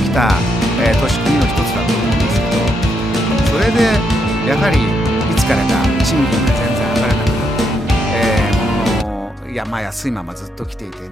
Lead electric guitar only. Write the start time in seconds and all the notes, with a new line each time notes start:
Already playing: E4 E5
0.78 C4 C5
0.93 D4 D5
1.09 F4 F5
1.26 G4 G5
1.43 G4 G5
1.75 F4 F5
2.05 E4 E5
2.23 D4 D5
3.32 C#4 C#5
3.46 C#4 C#5
3.60 F4 F5
3.76 G4 G5
3.92 A4 A5
4.24 A4 A5
4.56 G4 G5
4.74 A4 A5
5.38 G4 G5
5.52 G4 G5
5.86 E4 E5
6.18 C4 C5
6.33 C4 C5
6.48 D4 D5
7.89 G4 G5
8.07 G4 G5
8.37 F4 F5
8.83 E4 E5